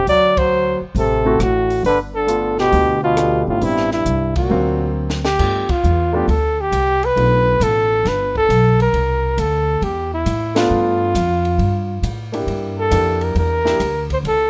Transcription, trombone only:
0.08 F#3
0.37 F#3
0.97 C3
1.40 A2
1.86 D3
2.15 D3
2.58 B2
3.02 B2
3.48 A2
3.61 G2
3.92 G2
4.37 A#2

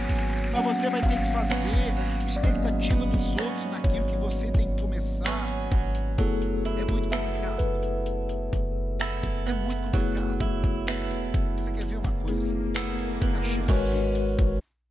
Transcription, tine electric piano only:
Already playing: F#3 A#3 B3 C#4 C#5 G#5
0.56 F#3 A#3 B3 C#4 F#5
1.03 F5
2.36 D5
2.44 F#3 A#3 B3 C#4 D#5
3.84 C#5
6.19 A3 B3 E4 G#4 A4
7.12 E5
7.58 B4
9.94 A3 B3 E4 G#4
12.29 A3 B3 E4 G#4
13.68 G#3 F#4 A#4 B4 C#5

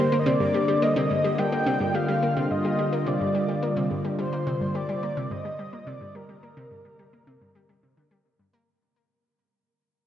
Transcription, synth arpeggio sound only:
0.12 A#3
0.26 C3
0.40 G2
0.54 G3
0.68 G3
0.82 A#3
0.96 C3
1.10 G2
1.24 G3
1.38 G3
1.52 A#3
1.66 C3
1.80 G2
1.94 G3
2.08 G3
2.22 A#3
2.36 C3
2.50 G2
2.64 G3
2.78 G3
2.92 A#3
3.06 C3
3.21 G2
3.34 G3
3.48 G3
3.63 A#3
3.77 C3
3.91 G2
4.05 G3
4.19 G3
4.33 A#3
4.47 C3
4.61 G2
4.75 G3
4.89 G3
5.03 A#3
5.17 C3
5.31 G2
5.45 G3
5.59 G3
5.73 A#3
5.87 C3
6.01 G2
6.15 G3
6.29 G3
6.43 A#3
6.57 C3
6.71 G2
6.85 G3
6.99 G3
7.13 A#3
7.27 C3
7.41 G2
7.55 G3
7.69 G3
7.83 C3
7.97 D3
8.11 G3
8.39 G2
8.53 A#3

